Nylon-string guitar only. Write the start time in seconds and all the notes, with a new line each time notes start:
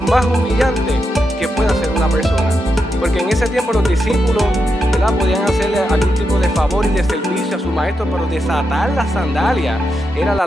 0.08 B4
0.50 A4
1.16 D5
1.71 C5
2.25 E5
4.10 A4 B4
4.28 A4
4.41 F#4
5.48 A4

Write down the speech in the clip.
más humillante que pueda hacer una persona. Porque en ese tiempo los discípulos ¿verdad? podían hacerle algún tipo de favor y de servicio a su maestro, pero desatar las sandalias era la